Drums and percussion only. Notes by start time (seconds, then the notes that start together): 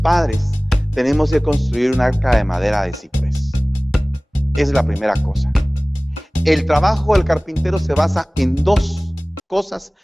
0.12 closed hi-hat
0.33 closed hi-hat
0.53 closed hi-hat
0.72 kick, cross-stick, closed hi-hat
0.93 closed hi-hat
1.13 closed hi-hat
1.33 closed hi-hat
1.52 closed hi-hat
1.73 closed hi-hat
1.93 closed hi-hat
2.13 closed hi-hat
2.32 kick, cross-stick, closed hi-hat
2.54 closed hi-hat
2.73 closed hi-hat
2.94 closed hi-hat
3.14 closed hi-hat
3.35 closed hi-hat
3.55 closed hi-hat
3.75 closed hi-hat
3.94 kick, cross-stick, closed hi-hat
4.15 closed hi-hat
4.35 closed hi-hat
4.55 closed hi-hat
4.75 closed hi-hat
4.96 closed hi-hat
5.15 closed hi-hat
5.36 closed hi-hat
5.55 kick, cross-stick, closed hi-hat
5.76 closed hi-hat
5.95 closed hi-hat
6.16 closed hi-hat
6.35 closed hi-hat
6.56 closed hi-hat
6.76 closed hi-hat
6.96 closed hi-hat
7.15 kick, cross-stick, closed hi-hat
7.36 closed hi-hat
7.56 closed hi-hat
7.77 closed hi-hat
7.96 closed hi-hat
8.17 closed hi-hat
8.37 closed hi-hat
8.57 closed hi-hat
8.76 kick, cross-stick, closed hi-hat
8.97 closed hi-hat
9.17 closed hi-hat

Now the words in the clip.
padres tenemos que construir un arca de madera de ciprés. Esa es la primera cosa. El trabajo del carpintero se basa en dos cosas